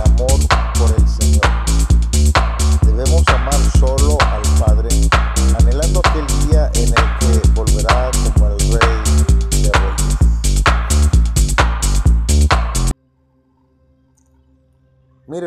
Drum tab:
HH |xxoxx-ox--oxx-ox|xxoxx-ox--oxx-ox|xxoxx-ox--oxx-ox|xxoxx-ox--oxx-ox|
SH |x-xxx-xxx-xxx-xx|x-xxx-xxx-xxx-xx|x-xxx-xxx-xxx-xx|x-xxx-xxx-xxx-xx|
CP |----x-------x---|----x-------x---|----x-------x---|----x-------x---|
BD |o-o-o---o---o---|o---o---o---o---|o-o-o---o---o---|o---o---o---o---|

HH |xxoxx-ox--oxx-ox|xxoxx-ox--oxx-ox|xxoxx-ox--oxx-ox|
SH |x-xxx-xxx-xxx-xx|x-xxx-xxx-xxx-xx|x-xxx-xxx-xxx-xx|
CP |----x-------x---|----x-------x---|----x-------x---|
BD |o-o-o---o---o---|o---o---o---o---|o-o-o---o---o---|